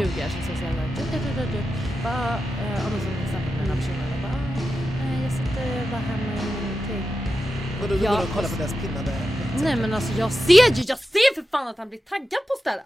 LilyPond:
<<
  \new Staff \with { instrumentName = "Distorted electric guitar" } { \clef bass \time 4/4 \key c \minor \tempo 4 = 67 <c, g, c>2 <c, g, c>2 | <c, g, c>2 <c, g, c>2 | <c, g, c>2 <c, g, c>2 | }
  \new Staff \with { instrumentName = "Distorted electric guitar" } { \clef bass \time 4/4 \key c \minor <c, g, c>2 <c, g, c>2 | <c, g, c>2 <c, g, c>2 | <c, g, c>2 <c, g, c>2 | }
  \new Staff \with { instrumentName = "Fingered electric bass" } { \clef bass \time 4/4 \key c \minor c,,4 ees,,4 bes,,4 c,,8 ees,,8 | c,,4 ees,,4 bes,,4 c,,8 ees,,8 | c,,4 ees,,4 bes,,4 c,,8 ees,,8 | }
  \new DrumStaff \with { instrumentName = "Drums" } \drummode { \time 4/4 <cymc bd>8. bd16 <hho sn>16 sn8. <hho bd>4 <hho sn>4 | <hho bd>8. bd16 <hho sn>4 <hho bd>4 <hho sn>4 | <hho bd>8. <bd sn>16 <hho sn>16 sn8. <hho bd>4 <hho sn>4 | }
>>